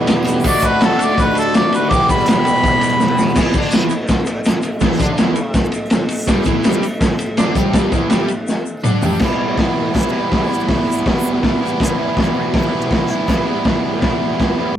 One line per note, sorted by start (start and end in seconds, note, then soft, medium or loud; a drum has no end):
0.00 0.43 E2 medium
0.00 0.43 B2 medium
0.00 0.43 E3 medium
0.00 0.44 G3 medium
0.00 0.44 B3 medium
0.00 0.44 G4 loud
0.07 snare loud
0.07 ride loud
0.07 shaker medium
0.25 ride medium
0.25 shaker loud
0.44 1.89 D3 medium
0.44 1.90 A3 medium
0.44 1.91 D4 loud
0.44 kick loud
0.44 ride loud
0.44 shaker medium
0.48 1.92 F#4 loud
0.48 0.68 D5 loud
0.62 kick medium
0.62 ride medium
0.62 shaker loud
0.66 0.86 B4 loud
0.81 snare loud
0.81 ride loud
0.81 shaker medium
0.85 1.06 A4 loud
0.99 ride medium
0.99 shaker loud
1.04 1.23 D5 loud
1.18 kick loud
1.18 ride medium
1.18 shaker medium
1.22 1.38 B4 loud
1.35 ride medium
1.35 shaker loud
1.39 1.56 A4 loud
1.54 1.73 D5 loud
1.54 snare loud
1.54 ride loud
1.54 shaker medium
1.72 1.88 B4 medium
1.72 ride medium
1.72 shaker loud
1.89 3.35 E2 medium
1.89 3.36 B2 medium
1.89 3.36 E3 medium
1.89 3.37 G3 medium
1.89 2.08 D6 loud
1.89 kick loud
1.89 ride loud
1.89 shaker medium
1.93 3.37 B3 medium
1.93 3.38 G4 loud
2.09 2.28 B5 medium
2.09 kick medium
2.09 ride medium
2.09 shaker loud
2.20 shaker soft
2.28 3.34 B5 loud
2.28 snare loud
2.28 ride loud
2.28 shaker medium
2.45 ride medium
2.45 shaker medium
2.56 shaker soft
2.63 kick loud
2.63 ride medium
2.63 shaker medium
2.81 ride medium
2.81 shaker loud
3.00 snare medium
3.00 shaker medium
3.18 snare medium
3.18 shaker loud
3.28 shaker soft
3.35 3.54 E2 medium
3.35 3.55 E3 medium
3.35 kick loud
3.35 snare loud
3.35 crash loud
3.35 shaker loud
3.53 3.74 D3 medium
3.53 kick loud
3.53 ride medium
3.53 shaker medium
3.58 3.74 D4 loud
3.71 3.91 E2 medium
3.71 3.92 E3 loud
3.71 snare loud
3.71 ride loud
3.71 shaker loud
3.90 muted overdriven electric guitar stroke medium
3.90 ride medium
3.90 shaker medium
4.08 kick loud
4.08 snare loud
4.08 ride medium
4.08 shaker medium
4.26 ride medium
4.26 shaker medium
4.44 snare loud
4.44 ride loud
4.44 shaker medium
4.62 ride medium
4.62 shaker medium
4.80 5.00 E2 medium
4.80 5.01 E3 loud
4.80 kick loud
4.80 snare loud
4.80 ride medium
4.80 shaker medium
4.99 5.18 D3 loud
4.99 5.19 D4 loud
4.99 kick loud
4.99 ride medium
4.99 shaker medium
5.18 5.36 E2 medium
5.18 5.37 E3 loud
5.18 snare loud
5.18 ride loud
5.18 shaker medium
5.36 muted overdriven electric guitar stroke medium
5.36 ride medium
5.36 shaker medium
5.54 kick loud
5.54 snare loud
5.54 ride loud
5.54 shaker medium
5.72 ride medium
5.72 shaker medium
5.90 snare loud
5.90 ride loud
5.90 shaker medium
6.09 ride medium
6.09 shaker medium
6.27 6.44 G2 medium
6.27 6.46 G3 medium
6.27 kick loud
6.27 snare loud
6.27 ride loud
6.27 shaker loud
6.45 6.64 E2 medium
6.45 6.65 E3 loud
6.45 kick medium
6.45 ride medium
6.45 shaker medium
6.64 6.82 G2 medium
6.64 6.83 G3 loud
6.64 snare loud
6.64 ride loud
6.64 shaker medium
6.83 muted overdriven electric guitar stroke medium
6.83 ride medium
6.83 shaker medium
7.01 kick loud
7.01 snare loud
7.01 ride medium
7.01 shaker medium
7.19 ride medium
7.19 shaker medium
7.37 7.56 D3 medium
7.37 7.56 D4 loud
7.37 snare loud
7.37 ride loud
7.37 shaker loud
7.55 7.73 G2 medium
7.55 7.74 G3 medium
7.55 kick loud
7.55 ride medium
7.55 shaker medium
7.73 7.92 G2 medium
7.73 7.93 G3 loud
7.73 kick loud
7.73 snare loud
7.73 ride loud
7.73 shaker loud
7.92 8.09 E2 loud
7.92 8.10 E3 loud
7.92 kick loud
7.92 ride medium
7.92 shaker medium
8.09 8.27 G2 medium
8.09 8.29 G3 loud
8.09 snare loud
8.09 ride loud
8.09 shaker medium
8.28 muted overdriven electric guitar stroke medium
8.28 ride medium
8.28 shaker medium
8.47 snare medium
8.47 shaker medium
8.66 shaker medium
8.84 9.03 D3 medium
8.84 9.03 D4 loud
8.84 mid tom loud
8.84 shaker loud
9.01 9.19 G2 loud
9.01 9.21 G3 loud
9.01 floor tom loud
9.01 shaker medium
9.19 9.56 E2 medium
9.19 9.56 B2 medium
9.19 9.58 E3 medium
9.19 9.58 G3 medium
9.19 9.59 B3 medium
9.19 kick loud
9.19 snare loud
9.19 crash loud
9.24 9.60 E4 medium
9.56 10.67 E2 medium
9.56 10.14 B2 medium
9.56 9.93 E3 medium
9.56 9.94 G3 medium
9.56 9.96 B3 medium
9.56 9.97 E4 loud
9.56 kick loud
9.56 snare loud
9.56 open hi-hat medium
9.94 10.16 E3 medium
9.94 10.15 G3 medium
9.94 10.13 B3 medium
9.94 10.12 E4 medium
9.94 kick loud
9.94 snare loud
9.94 open hi-hat soft
10.12 10.29 E3 medium
10.12 10.31 G3 medium
10.12 10.32 B3 medium
10.12 10.33 E4 medium
10.29 10.52 E3 medium
10.29 10.51 G3 medium
10.29 10.50 B3 medium
10.29 kick loud
10.29 snare loud
10.29 open hi-hat medium
10.34 10.48 E4 medium
10.49 10.68 E3 medium
10.49 10.68 G3 medium
10.49 10.69 B3 medium
10.49 10.69 E4 medium
10.67 11.04 E2 medium
10.67 11.04 B2 medium
10.67 11.06 E3 medium
10.67 11.06 G3 medium
10.67 11.07 B3 medium
10.67 11.07 E4 medium
10.67 kick loud
10.67 snare loud
10.67 open hi-hat medium
11.05 12.18 E2 medium
11.05 11.62 B2 medium
11.05 11.42 E3 medium
11.05 11.43 G3 medium
11.05 11.44 B3 loud
11.05 11.45 E4 medium
11.05 kick loud
11.05 snare loud
11.05 open hi-hat medium
11.43 11.64 E3 medium
11.43 11.63 G3 medium
11.43 11.62 B3 medium
11.43 11.60 E4 medium
11.43 kick loud
11.43 snare loud
11.43 open hi-hat medium
11.61 11.80 E3 medium
11.61 11.81 G3 medium
11.61 11.82 B3 medium
11.61 11.83 E4 medium
11.80 12.01 E3 medium
11.80 12.00 G3 medium
11.80 11.99 B3 medium
11.80 11.98 E4 medium
11.80 kick loud
11.80 snare loud
11.80 open hi-hat medium
11.98 12.19 E3 medium
11.98 12.19 G3 medium
11.98 12.20 B3 medium
11.98 12.21 E4 medium
12.17 12.53 E2 medium
12.17 12.53 B2 medium
12.17 12.54 E3 medium
12.17 12.55 G3 medium
12.17 12.56 B3 medium
12.17 kick loud
12.17 snare loud
12.17 open hi-hat soft
12.21 12.56 E4 medium
12.54 13.64 E2 medium
12.54 13.10 B2 medium
12.54 12.90 E3 medium
12.54 12.92 G3 medium
12.54 12.93 B3 loud
12.54 12.93 E4 medium
12.54 kick loud
12.54 snare loud
12.54 open hi-hat medium
12.91 13.14 E3 medium
12.91 13.13 G3 medium
12.91 13.12 B3 medium
12.91 13.10 E4 medium
12.91 kick loud
12.91 snare loud
12.91 open hi-hat medium
13.10 13.27 E3 medium
13.10 13.28 G3 medium
13.10 13.29 B3 medium
13.10 13.30 E4 medium
13.27 13.49 E3 medium
13.27 13.48 G3 medium
13.27 13.46 B3 medium
13.27 13.45 E4 medium
13.27 kick loud
13.27 snare loud
13.27 open hi-hat medium
13.46 13.66 E3 medium
13.46 13.66 G3 medium
13.46 13.67 B3 medium
13.46 13.68 E4 medium
13.64 14.01 E2 medium
13.64 14.02 B2 medium
13.64 14.03 E3 medium
13.64 14.04 G3 medium
13.64 14.04 B3 medium
13.64 14.04 E4 medium
13.64 kick loud
13.64 snare loud
13.64 open hi-hat soft
14.01 14.76 E2 medium
14.01 14.58 B2 medium
14.01 14.38 E3 medium
14.01 14.39 G3 medium
14.01 14.40 B3 loud
14.01 14.42 E4 loud
14.01 kick loud
14.01 snare loud
14.01 open hi-hat medium
14.38 14.61 E3 medium
14.38 14.60 G3 medium
14.38 14.59 B3 medium
14.38 kick medium
14.38 snare loud
14.38 open hi-hat medium
14.42 14.57 E4 medium
14.58 14.75 E3 medium
14.58 14.76 G3 medium
14.58 14.76 B3 medium
14.58 14.76 E4 medium